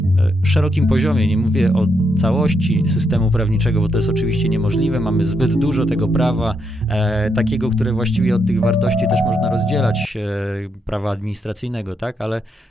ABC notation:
X:1
M:4/4
L:1/16
Q:1/4=75
K:D
V:1 name="Tine electric piano"
z16 | z16 | z8 z2 d e f4 |]
V:2 name="Tine electric piano" clef=bass
F,,2 D,2 A,2 D,2 F,2 D,2 E,2 D,2 | [A,,,A,,]2 E,2 G2 E,2 E2 E,2 C2 E,2 | D,,2 A,,2 A,2 A,,2 F,2 A,,2 D,2 A,,2 |]